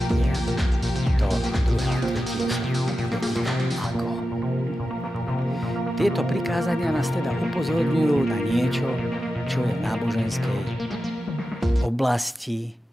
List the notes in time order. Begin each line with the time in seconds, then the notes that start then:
Already playing: F3 A#3 F4 G4 F5 A#5
0.09 C3 A#3 F4 A#4, kick, ride, tambourine
0.24 closed hi-hat
0.34 D#3, open hi-hat, ride, tambourine
0.48 A#2 A#3 F4 A#4, closed hi-hat, tambourine
0.58 A#3, kick, snare, clap, ride, tambourine
0.72 A#3, closed hi-hat
0.82 A#2, open hi-hat, ride, tambourine
0.96 C3, closed hi-hat, tambourine
1.06 D#6, kick, ride, tambourine
1.20 D#3, snare, closed hi-hat
1.30 A#2 A#3 F4 A#4, open hi-hat, ride, tambourine
1.44 A#3, snare, closed hi-hat, tambourine
1.54 A#3, kick, snare, clap, ride, tambourine
1.68 A#2, closed hi-hat
1.78 C3, open hi-hat, ride, tambourine
1.92 closed hi-hat, tambourine
2.02 D#3 A#3 F4 C5, ride, tambourine
2.16 A#2, snare, clap, closed hi-hat
2.26 A#3, open hi-hat, ride, tambourine
2.40 A#3 F4 A#4, closed hi-hat, tambourine
2.50 A#2, snare, clap, ride
2.64 C3, closed hi-hat
2.74 open hi-hat, ride, tambourine
2.88 D#3, snare, closed hi-hat, tambourine
2.98 A#2, ride, tambourine
3.12 A#3, snare, closed hi-hat
3.22 A#3 F4 G#4, snare, open hi-hat, tambourine
3.36 A#2 A#3 F4 A#4, snare, closed hi-hat, tambourine
3.46 C3, snare, clap, ride, tambourine
3.60 snare, closed hi-hat
3.70 D#3, snare, open hi-hat, ride, tambourine
3.84 A#2, closed hi-hat, tambourine
3.94 A#2 F3 A#3 F4 A#4, ride
4.08 A#3
4.18 A#3 A#5, ride
4.32 A#2
4.42 C3, ride
4.56 F5
4.61 F4
4.67 D#3, ride
4.80 A#2
4.91 A#3, ride
5.04 A#3, snare
5.14 A#2, ride
5.27 C3, snare
5.38 ride
5.52 D#3
5.62 A#2, ride
5.76 A#3
5.86 A#3, ride
5.99 A#2, snare
6.10 C3, ride
6.34 D#3, ride
6.48 A#2
6.58 A#3, ride
6.72 A#3
6.82 A#2, ride
6.96 C3
7.07 open hi-hat
7.20 D#3
7.30 A#2, ride
7.44 A#3, snare
7.54 A#3, ride
7.68 A#2, snare
7.78 C3 A#3 F4 A#4, ride
8.02 D#3, ride
8.16 A#2
8.26 A#3, ride
8.38 A#3 D#5
8.50 A#2, ride
8.64 C3
8.74 ride
8.87 D#3, snare
8.98 A#2, ride
9.12 A#3, snare
9.22 A#3, ride
9.36 A#2
9.46 C3, ride
9.70 D#3, ride
9.84 A#2, snare
9.94 A#3, ride
10.08 A#3
10.18 A#2, ride
10.32 C3
10.43 snare, ride
10.56 D#3
10.66 A#2, ride
10.80 A#3
10.90 G#3, snare, open hi-hat
11.04 A#3
11.28 high tom
11.38 snare
11.52 snare
11.62 A#2 F3 A#3 F4 A#4, kick, ride, tambourine
11.76 A#3, closed hi-hat